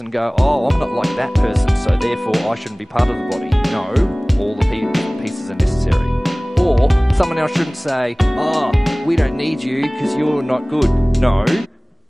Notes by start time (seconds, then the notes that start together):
0.38 G3 B3 D4 E4 F#4, kick, closed hi-hat
0.70 B4, kick, closed hi-hat
1.04 snare, closed hi-hat
1.35 G3 B3 D4 E4 F#5, kick, closed hi-hat
1.56 kick
1.68 G4, kick, closed hi-hat
1.89 kick
2.01 B4, closed hi-hat
2.34 snare, closed hi-hat
2.66 closed hi-hat
2.99 A3 B3 C#4 D4 F#4, kick, closed hi-hat
3.32 closed hi-hat
3.52 G#4, kick
3.64 snare, closed hi-hat
3.96 A3 B3 C#4 D4 F#4, kick, closed hi-hat
4.29 kick, closed hi-hat
4.61 A4, kick, closed hi-hat
4.82 A3 B3 C#4 D4 F#4
4.95 snare, closed hi-hat
5.27 closed hi-hat
5.60 E1 G3 B3 D4 E4 F#4, kick, closed hi-hat
5.92 B4, kick, closed hi-hat
6.25 snare, closed hi-hat
6.57 G1 G3 B3 D4 E4 F#5, kick, closed hi-hat
6.78 kick
6.90 B1 G4, kick, closed hi-hat
7.10 kick
7.23 B4, closed hi-hat
7.56 snare, closed hi-hat
7.88 closed hi-hat
8.20 A3 B3 C#4 D4 F#4, kick, closed hi-hat
8.54 closed hi-hat
8.73 G#4, kick
8.86 snare, closed hi-hat
9.18 A3 B3 C#4 D4 F#4, kick, closed hi-hat
9.83 A4
10.03 A3 B3 C#4 D4 F#4
10.81 E1 G3 B3 D4 E4 F#4, closed hi-hat
11.15 closed hi-hat
11.47 snare, closed hi-hat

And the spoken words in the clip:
and go, oh, I'm not like that person, so therefore I shouldn't be part of the body. No, all the different pieces are necessary. Or someone else shouldn't say, oh, we don't need you because you're not good. No,